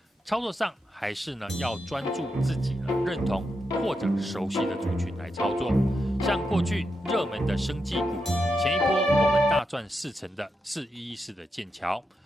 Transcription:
1.50 2.17 F2 soft
1.50 triangle soft
2.06 2.27 C4 soft
2.06 2.27 F4 soft
2.06 2.27 A4 soft
2.34 3.01 C2 soft
2.90 3.11 C4 soft
2.90 3.11 F4 soft
2.90 3.11 A4 soft
3.18 3.85 C2 soft
3.74 3.95 C4 soft
3.74 3.95 E4 soft
3.74 3.95 A#4 soft
4.02 4.69 G2 medium
4.58 4.78 C4 soft
4.58 4.78 E4 soft
4.58 4.79 A#4 soft
4.86 5.52 F2 medium
5.41 5.62 C4 soft
5.41 5.61 F4 medium
5.41 5.62 A4 soft
5.68 6.36 C2 medium
6.24 6.46 C4 medium
6.24 6.45 F4 soft
6.24 6.46 A4 soft
6.53 7.21 F2 medium
7.09 7.31 C4 soft
7.09 7.31 F4 soft
7.09 7.32 A4 soft
7.39 8.09 C2 soft
7.97 8.18 C4 soft
7.97 8.18 F4 soft
7.97 8.19 A4 soft
8.25 8.93 F2 soft
8.25 9.59 D5 soft
8.25 8.78 F5 soft
8.25 triangle soft
8.81 9.03 C4 soft
8.81 9.03 F4 soft
8.81 9.03 A4 soft
8.81 8.88 G5 soft
9.10 9.59 C2 soft
9.10 9.59 A5 medium

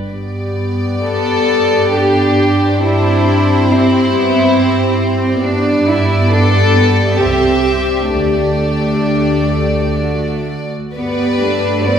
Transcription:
0.09 5.41 G2 soft
0.09 2.80 B3 soft
0.09 5.42 G4 soft
0.09 2.80 D5 soft
1.02 1.89 B3 soft
1.02 1.89 A4 medium
1.94 2.84 D4 soft
1.94 2.84 G4 medium
2.82 5.42 C4 medium
2.82 3.69 D4 medium
2.82 3.70 E4 medium
2.82 5.45 C5 soft
3.71 4.15 C4 medium
3.71 5.45 E4 medium
4.16 4.59 B3 medium
4.60 5.44 C4 medium
5.44 7.17 G2 medium
5.44 7.17 B3 medium
5.44 5.88 D4 medium
5.44 9.99 G4 medium
5.44 7.17 D5 soft
5.89 6.33 E4 medium
6.31 6.76 D4 soft
6.31 7.16 A4 medium
6.76 7.21 B3 soft
7.18 8.12 C2 soft
7.18 8.12 C4 soft
7.18 8.11 G4 medium
7.18 8.12 E5 soft
8.10 10.76 D2 soft
8.10 10.75 A3 soft
8.10 10.46 A3 soft
8.10 10.45 D4 medium
8.10 10.72 D5 soft
10.03 10.75 F#4 soft
10.95 11.98 G2 soft
10.95 11.39 B3 soft
10.95 11.83 G4 soft
10.95 11.82 B4 medium
10.95 11.83 D5 soft
11.41 11.87 A3 soft
11.41 11.86 D4 soft
11.85 11.98 B3 soft
11.85 11.98 C4 soft
11.85 11.98 F#4 soft
11.85 11.98 B4 soft
11.85 11.98 D5 medium

